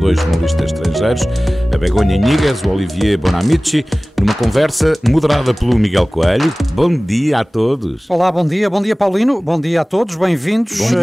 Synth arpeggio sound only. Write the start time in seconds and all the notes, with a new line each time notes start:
0.08 D#4
0.19 D#5
0.33 A#4
0.59 F#4
0.85 G#4
0.96 F#4
1.10 F#5
1.21 B4
1.47 F#4
1.73 G#4
1.87 F#4
1.98 F#5
2.13 B4
2.38 F#4
2.64 F#4
2.75 D#4
2.90 D#5
3.01 A#4
3.27 D#4
3.52 F#4
3.67 D#4
3.78 D#5
3.92 A#4
4.18 D#4
4.44 F#4
4.55 F#4
4.69 F#5
4.80 B4
5.06 F#4
5.32 G#4
5.46 F#4
5.57 F#5
5.72 B4
5.97 D#4
6.23 F#5
6.34 F#5
6.49 G#4
6.60 C#4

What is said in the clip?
dois jornalistas estrangeiros, a Begonha Nigas, o Olivier Bonamici, numa conversa moderada pelo Miguel Coelho. Bom dia a todos. Olá, bom dia, bom dia Paulino, bom dia a todos, bem-vindos